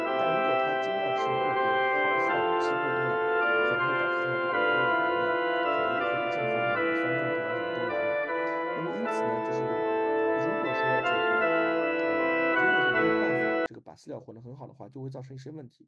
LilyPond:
<<
  \new Staff \with { instrumentName = "Pipe organ" } { \time 3/4 \key a \minor \tempo 4 = 80 << { e''4. c''8 c''4 | a'4. d''8 c''4 | b'4. e''8 d''4 | b'4. d''8 b'4 |
a'2 <a' e'' a''>8 <f' f''>8 | \key c \lydian <e' b' e''>4. <fis' fis''>8 <e' b' e''>4 | } \\ { g'2. | f'2. | f'2. | e'4 r2 |
e'2 r4 | e,8 r2 r8 | } >> }
  \new Staff \with { instrumentName = "Pipe organ" } { \clef bass \time 3/4 \key a \minor c4 g,8 a,16 b,16 c8 d16 e16 | f8 d16 c16 b,8 a,16 b,16 c4 | d8 e16 f16 e8 d16 c16 b,8 a,16 g,16 | e8 d16 e16 f8 d8 e8 f16 gis,16 |
a,8 b,8 c16 d16 e16 d16 c8 b,16 a,16 | \key c \lydian e8 d8 c8 b,8 a,8 fis,8 | }
>>